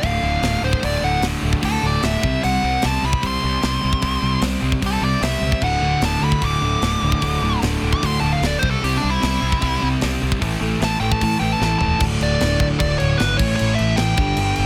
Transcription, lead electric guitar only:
0, 0, Header, 1, 2, 480
1, 0, Start_track
1, 0, Tempo, 399467
1, 1000, Time_signature, 4, 2, 24, 8
1, 12522, Tempo, 395517
1, 17655, End_track
2, 0, Start_track
2, 0, Title_t, "Lead electric guitar"
2, 0, Program_c, 0, 29
2, 61, Note_on_c, 0, 77, 92
2, 748, Note_off_c, 0, 77, 0
2, 773, Note_on_c, 0, 72, 83
2, 999, Note_off_c, 0, 72, 0
2, 1023, Note_on_c, 0, 74, 82
2, 1244, Note_off_c, 0, 74, 0
2, 1249, Note_on_c, 0, 78, 92
2, 1477, Note_off_c, 0, 78, 0
2, 1983, Note_on_c, 0, 69, 102
2, 2203, Note_off_c, 0, 69, 0
2, 2242, Note_on_c, 0, 74, 88
2, 2453, Note_off_c, 0, 74, 0
2, 2458, Note_on_c, 0, 76, 86
2, 2914, Note_off_c, 0, 76, 0
2, 2932, Note_on_c, 0, 78, 89
2, 3390, Note_off_c, 0, 78, 0
2, 3436, Note_on_c, 0, 81, 93
2, 3650, Note_off_c, 0, 81, 0
2, 3677, Note_on_c, 0, 83, 86
2, 3891, Note_off_c, 0, 83, 0
2, 3926, Note_on_c, 0, 84, 94
2, 5301, Note_off_c, 0, 84, 0
2, 5841, Note_on_c, 0, 69, 89
2, 6054, Note_off_c, 0, 69, 0
2, 6061, Note_on_c, 0, 74, 87
2, 6284, Note_off_c, 0, 74, 0
2, 6292, Note_on_c, 0, 76, 83
2, 6752, Note_off_c, 0, 76, 0
2, 6773, Note_on_c, 0, 78, 96
2, 7233, Note_off_c, 0, 78, 0
2, 7269, Note_on_c, 0, 81, 88
2, 7488, Note_off_c, 0, 81, 0
2, 7497, Note_on_c, 0, 83, 87
2, 7722, Note_off_c, 0, 83, 0
2, 7752, Note_on_c, 0, 86, 104
2, 9135, Note_off_c, 0, 86, 0
2, 9526, Note_on_c, 0, 86, 105
2, 9660, Note_off_c, 0, 86, 0
2, 9685, Note_on_c, 0, 84, 101
2, 9819, Note_off_c, 0, 84, 0
2, 9851, Note_on_c, 0, 81, 83
2, 9983, Note_off_c, 0, 81, 0
2, 10002, Note_on_c, 0, 77, 92
2, 10166, Note_off_c, 0, 77, 0
2, 10166, Note_on_c, 0, 74, 95
2, 10300, Note_off_c, 0, 74, 0
2, 10324, Note_on_c, 0, 72, 96
2, 10457, Note_off_c, 0, 72, 0
2, 10461, Note_on_c, 0, 69, 92
2, 10621, Note_off_c, 0, 69, 0
2, 10621, Note_on_c, 0, 67, 87
2, 10767, Note_off_c, 0, 67, 0
2, 10780, Note_on_c, 0, 62, 86
2, 10938, Note_off_c, 0, 62, 0
2, 10938, Note_on_c, 0, 64, 101
2, 11859, Note_off_c, 0, 64, 0
2, 13030, Note_on_c, 0, 81, 102
2, 13172, Note_off_c, 0, 81, 0
2, 13223, Note_on_c, 0, 79, 86
2, 13366, Note_off_c, 0, 79, 0
2, 13366, Note_on_c, 0, 81, 86
2, 13500, Note_off_c, 0, 81, 0
2, 13515, Note_on_c, 0, 81, 88
2, 13655, Note_off_c, 0, 81, 0
2, 13706, Note_on_c, 0, 79, 84
2, 13861, Note_off_c, 0, 79, 0
2, 13861, Note_on_c, 0, 81, 92
2, 13989, Note_off_c, 0, 81, 0
2, 14004, Note_on_c, 0, 81, 84
2, 14140, Note_off_c, 0, 81, 0
2, 14177, Note_on_c, 0, 81, 98
2, 14463, Note_off_c, 0, 81, 0
2, 14713, Note_on_c, 0, 74, 96
2, 15160, Note_off_c, 0, 74, 0
2, 15175, Note_on_c, 0, 74, 92
2, 15238, Note_off_c, 0, 74, 0
2, 15403, Note_on_c, 0, 74, 100
2, 15627, Note_off_c, 0, 74, 0
2, 15632, Note_on_c, 0, 73, 94
2, 15865, Note_on_c, 0, 71, 86
2, 15886, Note_off_c, 0, 73, 0
2, 16097, Note_off_c, 0, 71, 0
2, 16101, Note_on_c, 0, 73, 100
2, 16314, Note_off_c, 0, 73, 0
2, 16329, Note_on_c, 0, 73, 99
2, 16560, Note_off_c, 0, 73, 0
2, 16564, Note_on_c, 0, 76, 101
2, 16818, Note_on_c, 0, 79, 94
2, 16830, Note_off_c, 0, 76, 0
2, 17655, Note_off_c, 0, 79, 0
2, 17655, End_track
0, 0, End_of_file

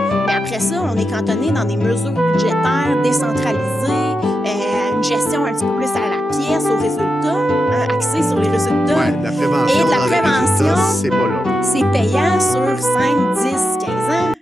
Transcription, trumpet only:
0, 0, Header, 1, 2, 480
1, 0, Start_track
1, 0, Key_signature, 1, "major"
1, 0, Tempo, 688073
1, 1032, Time_signature, 4, 2, 24, 8
1, 10002, End_track
2, 0, Start_track
2, 0, Title_t, "Trumpet"
2, 0, Program_c, 0, 56
2, 0, Note_on_c, 0, 73, 89
2, 64, Note_on_c, 0, 74, 92
2, 74, Note_off_c, 0, 73, 0
2, 188, Note_off_c, 0, 74, 0
2, 193, Note_on_c, 0, 79, 97
2, 265, Note_off_c, 0, 79, 0
2, 1517, Note_on_c, 0, 71, 92
2, 1738, Note_off_c, 0, 71, 0
2, 1747, Note_on_c, 0, 69, 91
2, 2004, Note_on_c, 0, 71, 82
2, 2015, Note_off_c, 0, 69, 0
2, 2227, Note_off_c, 0, 71, 0
2, 2231, Note_on_c, 0, 72, 93
2, 2683, Note_off_c, 0, 72, 0
2, 2709, Note_on_c, 0, 66, 82
2, 2933, Note_off_c, 0, 66, 0
2, 2958, Note_on_c, 0, 67, 71
2, 3192, Note_on_c, 0, 71, 81
2, 3203, Note_off_c, 0, 67, 0
2, 3551, Note_off_c, 0, 71, 0
2, 3562, Note_on_c, 0, 71, 77
2, 3671, Note_on_c, 0, 69, 72
2, 3681, Note_off_c, 0, 71, 0
2, 3908, Note_off_c, 0, 69, 0
2, 3912, Note_on_c, 0, 67, 78
2, 4603, Note_off_c, 0, 67, 0
2, 4632, Note_on_c, 0, 67, 78
2, 4739, Note_off_c, 0, 67, 0
2, 4872, Note_on_c, 0, 69, 82
2, 5116, Note_on_c, 0, 71, 83
2, 5127, Note_off_c, 0, 69, 0
2, 5473, Note_off_c, 0, 71, 0
2, 5485, Note_on_c, 0, 71, 77
2, 5590, Note_on_c, 0, 69, 76
2, 5601, Note_off_c, 0, 71, 0
2, 5830, Note_off_c, 0, 69, 0
2, 5835, Note_on_c, 0, 67, 85
2, 6337, Note_off_c, 0, 67, 0
2, 6548, Note_on_c, 0, 71, 93
2, 7033, Note_on_c, 0, 69, 90
2, 7043, Note_off_c, 0, 71, 0
2, 7398, Note_on_c, 0, 67, 77
2, 7409, Note_off_c, 0, 69, 0
2, 7509, Note_off_c, 0, 67, 0
2, 7513, Note_on_c, 0, 69, 77
2, 7620, Note_off_c, 0, 69, 0
2, 7749, Note_on_c, 0, 71, 95
2, 7883, Note_on_c, 0, 69, 82
2, 7893, Note_off_c, 0, 71, 0
2, 7985, Note_off_c, 0, 69, 0
2, 7990, Note_on_c, 0, 66, 80
2, 8213, Note_off_c, 0, 66, 0
2, 8236, Note_on_c, 0, 67, 77
2, 8343, Note_off_c, 0, 67, 0
2, 8465, Note_on_c, 0, 66, 90
2, 8802, Note_off_c, 0, 66, 0
2, 8838, Note_on_c, 0, 67, 84
2, 8890, Note_off_c, 0, 67, 0
2, 8951, Note_on_c, 0, 71, 93
2, 9286, Note_off_c, 0, 71, 0
2, 9317, Note_on_c, 0, 67, 82
2, 9426, Note_off_c, 0, 67, 0
2, 9429, Note_on_c, 0, 66, 78
2, 9653, Note_off_c, 0, 66, 0
2, 9677, Note_on_c, 0, 69, 91
2, 10002, Note_off_c, 0, 69, 0
2, 10002, End_track
0, 0, End_of_file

